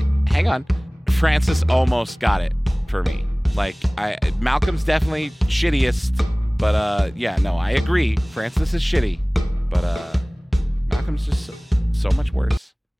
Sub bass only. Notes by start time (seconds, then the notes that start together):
Already playing: C#2
0.31 E2
1.09 B1
1.48 D#2
2.28 E1
2.88 F#1
3.07 E1
3.46 G#1
4.23 E1
4.63 G#1
5.42 A1
6.02 B1
6.21 A1
6.60 C#2
7.38 A1
7.78 C#2
8.58 E1
9.18 F#1
9.37 E1
9.76 G#1
10.53 E1
10.93 G#1
11.72 A1
12.32 B1
12.51 A1